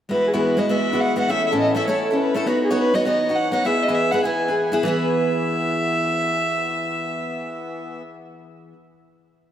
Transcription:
0.09 E3 G#3 B3 E4 F#4 B4
0.28 G#4
0.34 E2 E3 G#3 B3 E4 F#4
0.40 B4
0.57 G#3 B3 E4 F#4 D#5
0.69 G#3 B3 E4 F#4 E5
0.93 G#3 B3 E4 F#4
1.00 F#5
1.16 G#3 B3 E4 F#4 F#5
1.29 A3 C#4 E4 A4 E5
1.47 E5
1.52 A2 A3 C#4 E4 A4
1.58 D#5
1.75 A3 C#4 E4 A4 E5
1.87 A3 C#4 E4 A4 C#5
2.05 C#5
2.11 C#4 E4 A4
2.17 B4
2.34 A3 C#4 E4 A4
2.46 B3 D#4 F#4 B4 C#5
2.64 G#4
2.71 B3 D#4 F#4 C#5
2.78 B4
2.94 B3 D#4 F#4 C#5 D#5
3.05 B3 D#4 F#4 C#5 D#5
3.29 D#4 F#4 C#5
3.35 F#5
3.52 B3 D#4 F#4 C#5 F#5
3.65 B3 E4 G#4 B4 E5
3.83 D#5
3.88 E3 B3 E4 G#4 B4
3.94 E5
4.11 B3 E4 G#4 B4 F#5
4.24 B3 E4 G#4 B4 G#5
4.48 E4 G#4 B4
4.72 B3 E4 G#4 B4
4.83 E3 B3 E4 E5
4.88 G#4 B4

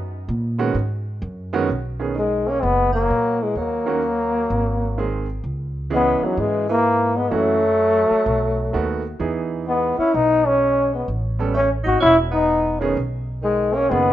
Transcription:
Already playing: F#2
0.28 A#2
0.58 D#3 G#3 B3 C#4 F#4
0.75 G#2
1.22 F#2
1.53 D#3 G#3 B3 C#4 F#4
1.69 B1
2.00 D#3 B3 C#4 G#4
2.15 D#3 G#3
2.46 A#3 C#4
2.60 F#1 G#3 B3
2.92 F#3 A#3
3.10 A#2
3.40 E3 G#3
3.55 D#2 F#3 A#3
3.86 D#3 A#3 C#4 F#4
4.50 G#1
4.98 D#3 G#3 C4 G#4
5.44 C#2
5.90 E3 G#3 B3 C#4 G#4
5.95 B3
6.21 D#3 F#3, muted upright bass stroke
6.37 G#2 E3 G#3
6.69 E3 A#3
7.16 G#3 B3
7.31 F#2 E3 F#3 A3 C#4 F#4
8.11 muted upright bass stroke
8.26 B1
8.73 D#2 D#3 A3 B3 F#4
9.20 E2 E3 B3 D#4 G#4
9.67 G#3 B3
9.98 C#4 E4, muted upright bass stroke
10.14 B1 B3 D#4
10.46 G#3 C#4
10.92 G#3 B3
11.08 A1
11.39 G3 B3 C#4 A4
11.54 A3 C#4
11.84 G#1 D#4 F#4
12.00 E1 C#4 E4
12.32 B3 D#4
12.80 D#3 A3 B3 C#4 G#4
12.97 B1
13.42 D#3 G#3
13.72 A#3 C#4
13.88 F#1 D#3 G#3 B3 C#4 G#4

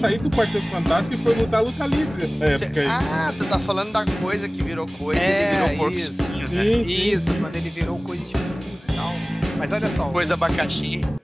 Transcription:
Already playing: A2
0.06 mid tom
0.19 A1, floor tom
0.32 A1, kick, crash
0.59 open hi-hat
0.72 A1
0.86 kick, snare
0.98 A1
1.12 A1, open hi-hat
1.25 F#1, snare
1.40 E1, kick
1.65 E1, open hi-hat
1.92 kick, snare
2.06 E1
2.20 D2, open hi-hat
2.47 kick
2.73 open hi-hat
2.86 E2
3.00 kick, snare
3.27 F2, open hi-hat
3.41 snare
3.54 F#2, kick
3.81 open hi-hat
3.93 F#2
4.07 kick, snare
4.20 F#3
4.32 F#2, open hi-hat
4.60 kick
4.88 open hi-hat
5.00 F#2
5.13 kick, snare
5.26 F#2
5.40 F#2, open hi-hat
5.53 F#2, snare
5.67 kick
5.93 F#2, open hi-hat
6.19 kick, snare
6.33 C#2
6.47 open hi-hat
6.73 B1, kick
7.00 open hi-hat
7.14 E2
7.27 kick, snare
7.53 E2, open hi-hat
7.81 F#2, kick
8.07 open hi-hat
8.21 B1
8.34 kick, snare
8.50 B1
8.61 open hi-hat
8.89 A1, kick, crash
9.15 open hi-hat
9.28 A1
9.42 kick, snare
9.55 A1
9.68 A1, open hi-hat
9.83 F#1, snare
9.96 E1, kick
10.22 E1, open hi-hat
10.49 kick, snare
10.61 E1
10.75 D2, open hi-hat
11.03 kick

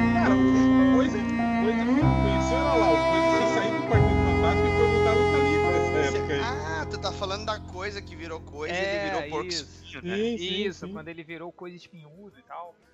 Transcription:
Already playing: A#1 F2 A#3 F4
0.25 C4 G4
0.79 C#5
1.07 A#3
1.39 F5
2.00 C2 E4
2.66 E4
3.32 G4 A#4
3.89 F1 G#4
3.94 C2
5.64 F4 G#4
5.68 C5

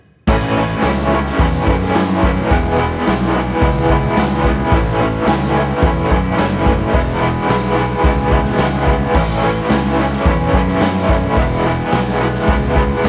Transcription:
0.27 A1 A2 E3 A3 C#4 E4, kick, crash
0.57 A2 E3 A3 C#4 E4
0.82 C#2 A2 E3 A3 C#4 E4, snare, open hi-hat
1.13 A2 E3 A3 C#4 E4
1.27 snare
1.38 E2 A2 E3 A3 C#4 E4, kick, open hi-hat
1.67 F#2 A2 E3 A3 C#4 E4, kick
1.82 snare
1.95 F#2 A2 E3 A3 C#4 E4, snare, open hi-hat
2.23 A2 E3 A3 C#4 E4, kick
2.50 E1 E3 G#3 B3 E4, kick, open hi-hat
2.78 E3 G#3 B3 E4
3.07 B1 E3 G#3 B3 E4, snare, open hi-hat
3.35 E3 G#3 B3 E4
3.62 C#2 E3 G#3 B3 E4, kick, open hi-hat
3.89 E3 G#3 B3 E4, kick
4.17 C#2 E3 G#3 B3 E4, snare, open hi-hat
4.44 E3 G#3 B3 E4, kick
4.72 A1 A2 E3 A3 C#4, kick, open hi-hat
4.76 E4
5.01 A2 E3 A3 C#4 E4
5.26 C#2 A2 E3 A3 C#4 E4, snare, open hi-hat
5.55 A2 E3 A3 C#4 E4
5.82 E2 A2 E3 A3 C#4, kick, open hi-hat
5.86 E4
6.10 F#2 A2 E3 A3 C#4 E4, kick
6.37 F#1 A2 E3 A3 C#4 E4, snare, open hi-hat
6.66 A2 E3 A3 C#4 E4, kick
6.93 E1 E3 G#3 B3 E4, kick, open hi-hat
7.21 E3 G#3 B3 E4
7.48 B1 E3 G#3 B3 E4, snare, open hi-hat
7.75 E3 G#3 B3 E4
8.03 C#2 E3 G#3 B3 E4, kick, open hi-hat
8.31 E3 G#3 B3 E4, kick
8.45 snare
8.58 C#2 E3 G#3 B3, snare, open hi-hat
8.63 E4
8.87 E3 G#3 B3 E4, kick
9.14 A1 A2 E3 A3 C#4 E4, kick, crash
9.42 A2 E3 A3 C#4 E4
9.70 C#2 A2 E3 A3 C#4 E4, snare, open hi-hat
9.99 A2 E3 A3 C#4 E4
10.13 snare
10.24 E2 A2 E3, kick, open hi-hat
10.29 A3 C#4 E4
10.53 F#2 A2 E3 A3 C#4 E4, kick
10.68 snare
10.81 F#2 A2 E3 A3 C#4, snare, open hi-hat
10.85 E4
11.09 A2 E3 A3 C#4 E4, kick
11.36 E1 E3 G#3 B3 E4, kick, open hi-hat
11.66 E3 G#3 B3 E4
11.92 B1 E3 G#3 B3 E4, snare, open hi-hat
12.21 E3 G#3 B3 E4
12.35 snare
12.47 C#2 E3 G#3 B3, kick, open hi-hat
12.51 E4
12.76 E3 G#3 B3 E4, kick
13.04 C#2 E3, snare, open hi-hat

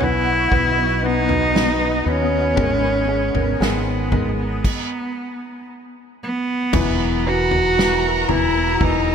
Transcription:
Already playing: B1 B3 D#5 F#5 C#6
0.00 F#3 B3 C#4 E4 B4, floor tom
0.51 B1 B3 B5, kick, floor tom
0.77 F#3 C#4 D#4 B4
1.02 F#3 B3 C#4 D#4 B4
1.29 F#3 C#4 D#4 B4, floor tom
1.54 B2 D#3 F#3 B3 C#4 D#4 B4, snare
1.80 F#3 C#4 D#4 B4
2.05 D#2 B3 C#4
2.32 F#3 C#4 D#4 B4
2.56 G#1 G#2 D#3 G#3 B3 D#4 A#4 G#5 A#5 D#6, kick, floor tom
2.83 G#3 B3 D#4 A#4
3.08 G#3
3.34 G#1 G#3 B3 D#4 A#4, floor tom
3.60 G#1 G#2 D#3 G#3 B3 D#4 A#4, snare
4.12 G#3 B3 D#4 A#4, kick, floor tom
4.40 B3
4.64 kick, crash
6.23 B3
6.73 E1 E3 F#3 B3 E4 F#4 A#4 B4 F#5 A#5 E6, kick, floor tom, crash
7.25 E3 F#3 B3 E4 F#4 B4
7.51 floor tom
7.77 E3 F#3 B3 E4 B4, snare
8.28 E1 E3 F#3 B3 E4 B4, floor tom
8.55 B3 E4 B4
8.80 E1 E3 F#3 B3 D#4 B4, kick, floor tom

